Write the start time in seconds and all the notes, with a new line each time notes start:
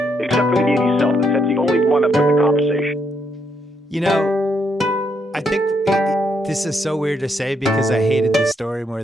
Already playing: B2 B4 D5
0.31 B2 B4
0.56 G3
0.77 B3
0.99 D4
1.23 G4
1.68 A4
2.14 D3 B4
2.36 C5
2.58 D5
4.06 G3
4.10 G4
4.80 B4
5.46 A4
5.87 G3
5.92 G4
7.65 A2 A4
8.34 D5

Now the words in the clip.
except for the '80s Celtics. That's the only one I put in the conversation. You know, I think it, this is so weird to say because I hated the story more